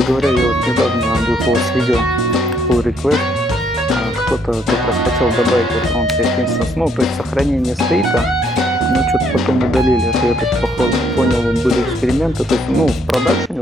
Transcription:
Already playing: B1
0.22 F2 D#5, closed hi-hat
0.36 D#2 F#3 A#3 C#4 D#4 F4 C#5, kick, closed hi-hat
0.60 A#2 A#4, closed hi-hat
0.75 F#2 D#5, snare, closed hi-hat
1.00 D#2 C#5, closed hi-hat
1.15 D#2 A#4, kick, closed hi-hat
1.39 D#2 F#3 A#3 C#4 D#4 F4 D#5, closed hi-hat
1.53 F#2 C#5, snare, closed hi-hat
1.79 A#2 A#4, closed hi-hat
1.93 D#2 F#4, kick, closed hi-hat
2.17 A#2 F#3 A#3 C#4 D#4 F4, closed hi-hat
2.32 F#2, snare, closed hi-hat
2.57 D#2, closed hi-hat
2.71 D#2, kick, closed hi-hat
2.96 D#2, closed hi-hat
3.10 F#2 C#5, snare, closed hi-hat
3.35 A#2, closed hi-hat
3.49 G#1 A#4, kick, closed hi-hat
3.74 D#2 C#5, closed hi-hat
3.88 B1 A#4, snare, closed hi-hat
4.13 G#1 B4, closed hi-hat
4.27 G#1, kick, closed hi-hat
4.52 G#1, closed hi-hat
4.66 B1 F#4 D#5, snare, closed hi-hat
4.91 F2 F#3 A#3 C#4 D#4 F4 F#4 D#5, closed hi-hat
5.05 D#2 F#4 D#5, kick, closed hi-hat
5.30 A#2 F4 C#5, closed hi-hat
5.44 F#2 F4 C#5, snare, closed hi-hat
5.70 D#2 F4 C#5, closed hi-hat
5.84 D#2 D#5, kick, closed hi-hat
6.08 D#2, closed hi-hat
6.23 F#2, snare, closed hi-hat
6.47 A#2 F#3 A#3 C#4 D#4 F4, closed hi-hat
6.61 D#2, kick, closed hi-hat
6.86 A#2, closed hi-hat
7.00 F#2, snare, closed hi-hat
7.24 D#2, closed hi-hat
7.39 D#2, kick, closed hi-hat
7.64 D#2, closed hi-hat
7.78 F#2 G#5, snare, closed hi-hat
8.02 A#2 F#3 A#3 C#4 D#4 F4 F#5, closed hi-hat
8.17 D#2 F#5, kick, closed hi-hat
8.42 A#2 G#5, snare, closed hi-hat
8.55 F#2 F#5, snare, closed hi-hat
8.80 D#2 F#3 A#3 C#4 D#4 F4, closed hi-hat
8.95 D#2, kick, closed hi-hat
9.20 D#2 F#3 A#3 C#4 D#4 G#4, closed hi-hat
9.34 F#2, snare
9.48 mid tom
9.59 G#1, floor tom
9.73 A#1 G#5, kick, closed hi-hat
9.98 F2, closed hi-hat
10.12 D2, snare, closed hi-hat
10.37 A#1 D5, closed hi-hat
10.52 A#1 A#4, kick, closed hi-hat
10.77 A#1 G#3 A#3 B3 D4 F4 A#4, closed hi-hat
10.91 D2, snare, closed hi-hat
11.16 F2 G#3 A#3 B3 D#4 G#4, closed hi-hat
11.31 G#1, kick, closed hi-hat
11.55 D#2, closed hi-hat
11.69 B1, snare, closed hi-hat
11.95 G#1, closed hi-hat
12.09 G#1, kick, closed hi-hat
12.33 G#1, closed hi-hat
12.49 B1, snare, closed hi-hat
12.73 F2 F#3 A#3 C#4 D#4 F4, closed hi-hat
12.88 D#2, kick, closed hi-hat
13.12 A#2 G#4, snare, closed hi-hat
13.26 F#2 F#3 A#3 C#4 D#4 F4, snare, closed hi-hat
13.31 A#4

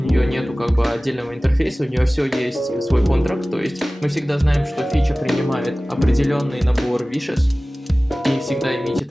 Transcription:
Already playing: F#3 C4 D4 E4 A4
0.04 C#3 G#3
0.08 B3 D#4, kick
0.13 F4 A#4
0.68 kick
0.84 finger snap, snare
1.44 kick
1.97 kick
2.18 snare
2.32 A#4 D#5, finger snap, snare
2.55 G#4 C#5
2.69 F4 A#4
2.90 D#4 G#4, kick
3.01 F#3 C#4
3.06 D#4 F4, kick, closed hi-hat
3.12 A#4
3.28 closed hi-hat
3.44 closed hi-hat
3.66 closed hi-hat
3.79 finger snap, snare, closed hi-hat
4.03 closed hi-hat
4.17 closed hi-hat
4.40 kick, closed hi-hat
4.54 A#4 F5, closed hi-hat
4.77 C#5 F#5, snare, closed hi-hat
4.90 A#4 F5, kick, closed hi-hat
5.14 A#4 D#5, closed hi-hat
5.26 F#3 C4 D4, finger snap, snare, closed hi-hat
5.30 E4 G#4
5.38 A4
5.52 closed hi-hat
5.65 closed hi-hat
5.90 closed hi-hat
5.97 C#3 G#3
6.01 B3 D#4, kick, closed hi-hat
6.06 F4 A#4
6.24 closed hi-hat
6.40 closed hi-hat
6.61 kick, closed hi-hat
6.75 finger snap, snare, closed hi-hat
6.99 closed hi-hat
7.14 closed hi-hat
7.36 kick, closed hi-hat
7.50 closed hi-hat
7.75 closed hi-hat
7.86 kick, closed hi-hat
8.10 B4 F5, snare, closed hi-hat
8.25 A#4 D#5, finger snap, snare, closed hi-hat
8.48 G#4 C#5, closed hi-hat
8.61 F4 B4, closed hi-hat
8.84 F4 A#4, closed hi-hat
8.93 F#3 C#4

